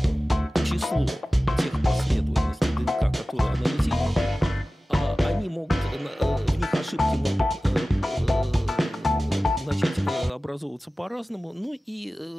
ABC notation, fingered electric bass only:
X:1
M:4/4
L:1/16
Q:"Swing 16ths" 1/4=116
K:G
V:1 name="Fingered electric bass" clef=bass
D,,2 D,, z D,,2 z C,, z2 C,,2 z D,, B,,, C,, | D,,2 D,, z D,,2 z C,, z2 C,,2 z D,, E,,, F,,, | G,,,2 G,,,2 z2 G,,,2 G,,,2 z2 G,,,2 z2 | G,,,2 G,,, z3 D,,2 G,, z2 G,, z G,, z =F,,, |
G,,,2 G,,, z3 D,,2 G,, z2 G,, z G,, z =F,,, |]